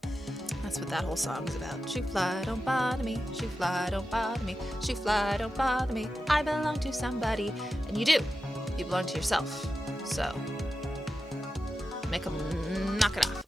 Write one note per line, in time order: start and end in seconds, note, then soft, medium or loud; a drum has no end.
0.03 0.22 C#2 medium
0.03 0.12 C#3 medium
0.03 0.72 G#3 medium
0.03 0.72 C#4 medium
0.03 0.72 E4 medium
0.03 3.83 E4 medium
0.03 1.93 G#4 medium
0.03 0.72 C#5 medium
0.03 5.75 C#5 medium
0.03 kick loud
0.03 closed hi-hat medium
0.03 crash medium
0.15 closed hi-hat soft
0.27 0.37 C#3 medium
0.27 0.36 C#3 medium
0.27 closed hi-hat medium
0.39 0.44 F#3 loud
0.39 closed hi-hat soft
0.51 0.70 C#2 loud
0.51 0.60 E3 loud
0.51 kick loud
0.51 snare loud
0.51 closed hi-hat medium
0.63 closed hi-hat soft
0.75 0.84 C#3 loud
0.75 0.85 C#3 loud
0.75 1.92 G#3 medium
0.75 1.92 C#4 medium
0.75 1.92 E4 medium
0.75 1.92 C#5 loud
0.87 0.97 C#3 medium
0.87 0.96 E3 medium
0.87 closed hi-hat soft
0.99 1.09 C#2 medium
0.99 1.08 B2 medium
0.99 kick loud
0.99 closed hi-hat medium
1.11 closed hi-hat soft
1.23 1.42 C#3 medium
1.23 1.32 C#3 medium
1.23 closed hi-hat medium
1.35 1.40 F#3 loud
1.35 closed hi-hat soft
1.47 1.66 C#2 medium
1.47 1.56 E3 medium
1.47 kick loud
1.47 snare loud
1.47 closed hi-hat medium
1.59 closed hi-hat soft
1.71 1.80 C#3 medium
1.71 1.90 C#3 medium
1.71 closed hi-hat medium
1.83 1.88 C#4 loud
1.83 closed hi-hat soft
1.95 2.14 C#2 loud
1.95 2.04 C#3 medium
1.95 2.64 G#3 medium
1.95 2.64 E4 medium
1.95 7.67 F#4 medium
1.95 kick loud
1.95 closed hi-hat medium
2.07 closed hi-hat soft
2.19 2.29 C#3 medium
2.19 2.28 C#3 loud
2.19 closed hi-hat medium
2.31 2.36 F#3 loud
2.31 closed hi-hat soft
2.43 2.62 C#2 loud
2.43 2.52 E3 loud
2.43 kick loud
2.43 snare loud
2.43 closed hi-hat medium
2.55 closed hi-hat soft
2.67 2.77 C#3 loud
2.67 2.76 C#3 loud
2.67 3.84 G#3 medium
2.67 3.84 C#4 medium
2.67 3.84 E4 medium
2.67 3.84 C#5 loud
2.79 2.89 C#3 medium
2.79 2.88 E3 medium
2.79 closed hi-hat soft
2.91 3.01 C#2 medium
2.91 3.00 B2 medium
2.91 kick loud
2.91 closed hi-hat medium
3.03 closed hi-hat soft
3.15 3.24 C#3 medium
3.15 3.34 C#3 medium
3.15 kick medium
3.15 closed hi-hat medium
3.27 3.32 F#3 loud
3.27 closed hi-hat soft
3.39 3.49 C#2 medium
3.39 3.48 E3 loud
3.39 kick loud
3.39 snare loud
3.39 closed hi-hat medium
3.51 closed hi-hat soft
3.63 3.72 C#3 loud
3.63 3.82 C#3 loud
3.63 closed hi-hat medium
3.75 3.80 C#4 loud
3.75 closed hi-hat soft
3.87 4.06 F#2 loud
3.87 3.96 F#3 medium
3.87 4.56 A3 medium
3.87 4.56 C#4 medium
3.87 4.56 F#4 medium
3.87 5.77 A4 medium
3.87 4.56 C#5 medium
3.87 kick loud
3.87 closed hi-hat medium
3.99 closed hi-hat soft
4.11 4.21 F#1 medium
4.11 4.20 F#2 loud
4.11 closed hi-hat medium
4.23 4.28 B3 loud
4.23 closed hi-hat soft
4.35 4.54 F#2 loud
4.35 4.44 A3 loud
4.35 kick loud
4.35 snare loud
4.35 closed hi-hat medium
4.47 closed hi-hat soft
4.59 4.69 F#1 loud
4.59 4.68 F#3 loud
4.59 5.76 A3 medium
4.59 5.76 C#4 medium
4.59 5.76 F#4 medium
4.59 5.76 C#5 loud
4.71 4.81 F#1 medium
4.71 4.80 A3 medium
4.71 closed hi-hat soft
4.83 4.93 F#2 medium
4.83 4.92 E3 medium
4.83 kick loud
4.83 closed hi-hat medium
4.95 closed hi-hat soft
5.07 5.26 F#1 medium
5.07 5.16 F#2 loud
5.07 closed hi-hat medium
5.19 5.24 B3 loud
5.19 closed hi-hat soft
5.31 5.50 F#2 medium
5.31 5.40 A3 medium
5.31 kick loud
5.31 snare loud
5.31 closed hi-hat medium
5.43 closed hi-hat soft
5.55 5.74 F#1 medium
5.55 5.64 F#2 medium
5.55 closed hi-hat medium
5.67 5.72 F#4 loud
5.67 closed hi-hat soft
5.79 5.98 B1 loud
5.79 5.88 B2 medium
5.79 6.48 B3 medium
5.79 6.48 D#4 medium
5.79 6.48 F#4 medium
5.79 7.69 B4 medium
5.79 7.69 D#5 medium
5.79 6.48 D#5 medium
5.79 kick loud
5.79 closed hi-hat medium
5.91 closed hi-hat soft
6.03 6.12 B2 loud
6.03 6.13 B2 medium
6.03 closed hi-hat medium
6.15 6.20 D#3 loud
6.15 closed hi-hat soft
6.27 6.46 B1 loud
6.27 6.36 D#3 loud
6.27 kick loud
6.27 snare loud
6.27 closed hi-hat medium
6.39 closed hi-hat soft
6.51 6.60 B2 loud
6.51 6.61 B2 loud
6.51 7.09 B3 loud
6.51 7.09 D#4 medium
6.51 7.09 F#4 medium
6.51 7.09 D#5 loud
6.63 6.73 B2 medium
6.63 6.72 D#3 medium
6.63 closed hi-hat soft
6.75 6.85 B1 medium
6.75 6.84 A2 medium
6.75 kick loud
6.75 closed hi-hat medium
6.87 closed hi-hat soft
6.99 7.08 B2 loud
6.99 7.09 B2 medium
6.99 kick medium
6.99 closed hi-hat medium
7.11 7.16 D#3 loud
7.11 7.68 B3 loud
7.11 7.68 D#4 medium
7.11 7.68 F#4 medium
7.11 7.68 D#5 loud
7.11 closed hi-hat soft
7.23 7.33 B1 loud
7.23 7.32 D#3 medium
7.23 kick loud
7.23 snare loud
7.23 closed hi-hat medium
7.35 closed hi-hat soft
7.47 7.56 B2 medium
7.47 7.66 B2 loud
7.47 closed hi-hat medium
7.59 7.64 B3 loud
7.59 closed hi-hat soft
7.71 7.90 C#2 loud
7.71 7.80 C#3 medium
7.71 8.40 G#3 medium
7.71 8.40 C#4 medium
7.71 8.40 E4 medium
7.71 11.51 G#4 medium
7.71 13.41 C#5 medium
7.71 8.40 C#5 medium
7.71 11.52 E5 medium
7.71 kick loud
7.71 closed hi-hat medium
7.83 closed hi-hat soft
7.95 8.05 C#3 medium
7.95 8.04 C#3 loud
7.95 closed hi-hat medium
8.07 8.12 F#3 loud
8.07 closed hi-hat soft
8.19 8.38 C#2 loud
8.19 8.28 E3 loud
8.19 kick loud
8.19 snare loud
8.19 closed hi-hat medium
8.31 closed hi-hat soft
8.43 8.53 C#3 loud
8.43 8.52 C#3 loud
8.43 9.60 G#3 loud
8.43 9.60 C#4 medium
8.43 9.60 E4 medium
8.43 9.60 C#5 loud
8.55 8.65 C#3 medium
8.55 8.64 E3 medium
8.55 closed hi-hat soft
8.67 8.77 C#2 medium
8.67 8.76 B2 medium
8.67 kick loud
8.67 closed hi-hat medium
8.79 closed hi-hat soft
8.91 9.10 C#3 medium
8.91 9.00 C#3 medium
8.91 closed hi-hat medium
9.03 9.08 F#3 loud
9.03 closed hi-hat soft
9.15 9.34 C#2 medium
9.15 9.24 E3 medium
9.15 kick loud
9.15 snare loud
9.15 closed hi-hat medium
9.27 closed hi-hat soft
9.39 9.58 C#3 medium
9.39 9.48 C#3 loud
9.39 closed hi-hat medium
9.51 9.56 C#4 loud
9.51 closed hi-hat soft
9.63 9.82 C#2 medium
9.63 9.72 C#3 medium
9.63 10.32 G#3 medium
9.63 10.32 C#4 medium
9.63 10.32 E4 medium
9.63 10.32 C#5 medium
9.63 kick loud
9.63 closed hi-hat medium
9.75 closed hi-hat soft
9.87 9.97 C#3 medium
9.87 9.96 C#3 loud
9.87 closed hi-hat medium
9.99 10.04 F#3 loud
9.99 closed hi-hat soft
10.11 10.30 C#2 loud
10.11 10.20 E3 loud
10.11 kick loud
10.11 snare loud
10.11 closed hi-hat medium
10.23 closed hi-hat soft
10.35 10.45 C#3 loud
10.35 10.44 C#3 loud
10.35 11.52 G#3 loud
10.35 11.52 C#4 medium
10.35 11.52 E4 medium
10.35 11.52 C#5 loud
10.47 10.57 C#3 medium
10.47 10.56 E3 medium
10.47 closed hi-hat soft
10.59 10.69 C#2 medium
10.59 10.68 B2 medium
10.59 kick loud
10.59 closed hi-hat medium
10.71 closed hi-hat soft
10.83 10.92 C#3 medium
10.83 11.02 C#3 medium
10.83 kick medium
10.83 closed hi-hat medium
10.95 11.00 F#3 loud
10.95 closed hi-hat soft
11.07 11.17 C#2 medium
11.07 11.16 E3 medium
11.07 kick loud
11.07 snare loud
11.07 closed hi-hat medium
11.19 closed hi-hat soft
11.31 11.50 C#3 loud
11.31 11.40 C#3 medium
11.31 closed hi-hat medium
11.43 11.48 C#4 loud
11.43 closed hi-hat soft
11.55 11.74 F#2 loud
11.55 11.64 F#3 medium
11.55 12.24 A3 medium
11.55 12.24 C#4 medium
11.55 12.24 F#4 medium
11.55 13.41 A4 medium
11.55 12.24 C#5 medium
11.55 13.41 F#5 medium
11.55 kick loud
11.55 closed hi-hat medium
11.67 closed hi-hat soft
11.79 11.89 F#1 medium
11.79 11.88 F#2 loud
11.79 closed hi-hat medium
11.91 11.96 B3 loud
11.91 closed hi-hat soft
12.03 12.22 F#2 loud
12.03 12.12 A3 loud
12.03 kick loud
12.03 snare loud
12.03 closed hi-hat medium
12.15 closed hi-hat soft
12.27 12.37 F#1 loud
12.27 12.36 F#3 medium
12.27 13.41 A3 medium
12.27 13.41 C#4 medium
12.27 13.41 F#4 medium
12.27 13.41 C#5 loud
12.39 12.49 F#1 medium
12.39 12.48 A3 medium
12.39 closed hi-hat soft
12.51 12.61 F#2 medium
12.51 12.60 E3 medium
12.51 kick loud
12.51 closed hi-hat medium
12.63 closed hi-hat soft
12.75 12.94 F#1 medium
12.75 12.84 F#2 loud
12.75 closed hi-hat medium
12.87 12.92 B3 loud
12.87 closed hi-hat soft
12.99 13.18 F#2 medium
12.99 13.08 A3 loud
12.99 kick loud
12.99 snare loud
12.99 closed hi-hat medium
13.11 closed hi-hat soft
13.23 13.41 F#1 medium
13.23 13.32 F#2 loud
13.23 closed hi-hat medium
13.35 13.40 F#4 loud
13.35 closed hi-hat soft